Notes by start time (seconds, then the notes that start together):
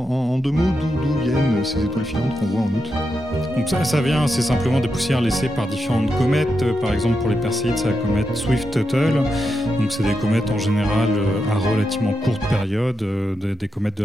0.56 D#2 D#4 A#4 C5 D#5 G5, taiko
0.75 D#2 A#4 D#5
0.95 D#2 G4 A#4
1.15 D#2 A#4 D#5
1.33 D#2 A#4 D#5 G5
1.54 D#2 A#4 D#5
1.74 D#2 G4 A#4 C5, taiko
1.94 D#2 A#4 D#5
2.13 D#2 A#3 A#4 D#5 G5
2.74 D#2 A#4 D#5
2.90 D#2 A#3 D#5 G5
2.94 A#4 D#5
3.13 D#2 A#4 D#5
3.32 D#2 G4 A#4
3.51 C4
3.72 F#1 F#2 A#3 A#4 C#5 F#5
3.92 F#2 A#4 C#5
4.11 F#1 F#2 F#4 A#4
4.31 F#2 A#4 C#5
4.51 F#1 F#2 A#4 C#5 D#5 F#5
4.71 F#2 A#4 C#5
4.90 F#1 F#2 F#4 A#4 C#5
5.10 F#2 A#4 C#5
5.29 F#1 F#2 C#4 A#4 C#5 F#5
5.90 F#2 A#4 C#5
6.09 F#1 F#2 F#4 A#4 C5 C#5 F#5
6.29 F#2 A#4 C#5
6.47 F#1 F#2 F#4 A#4
6.85 F4 A#4 F5, taiko
6.89 A#1 A#2 C#5
7.06 A#2 F4 A#4 C#5
7.25 A#1 A#2 A#4 C5
7.29 C#4 A#4
7.47 A#2 F4 A#4 C#5
7.67 A#1 A#2 D#4 A#4 F5
7.88 A#2 F4 A#4 C#5
8.05 A#1 A#2 C#4 A#4, taiko
8.26 A#2 C#4 F4 A#4 C#5
8.45 A#1 A#2 C#4 A#4 F5
8.87 C#5
9.06 A#2 F4 A#4 C#5
9.24 A#1 A#2 A#4 D#5 F5
9.44 A#2 F4 A#4 C#5
9.65 A#1 A#2 C#4 A#4 C#5
10.03 G#1 G#2 D#4 C5 D#5 G#5
10.24 G#2 C5 D#5
10.45 G#1 G#2 G#4 A#4 C5
10.64 G#2 C5 D#5
10.83 G#1 G#2 C5 G#5
10.87 D#5
11.04 G#2 C5 D#5
11.23 G#1 G#2 G#4 C5 C#5
11.42 G#2 D#5
11.46 C5
11.62 G#1 G#2 C4 C5 D#5 G#5
11.67 C5
12.21 G#2 C5 D#5
12.40 G#2 D#5 G#5
12.44 G#1 A#4 C5